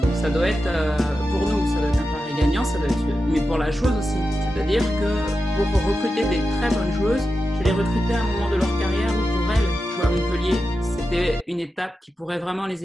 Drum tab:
CC |x-------|--------|--------|
HH |-xxxxxxx|xxxxxxxx|xxxxxxxx|
SD |--o---o-|--o---o-|--o---o-|
BD |o---oo--|o---o---|o---oo--|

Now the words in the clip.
Donc ça doit être, euh, pour nous, ça doit être un pari gagnant, ça doit être, mais pour la joueuse aussi. C'est-à-dire que pour recruter des très bonnes joueuses, je les recrutais à un moment de leur carrière où pour elles, jouer à Montpellier, c'était une étape qui pourrait vraiment les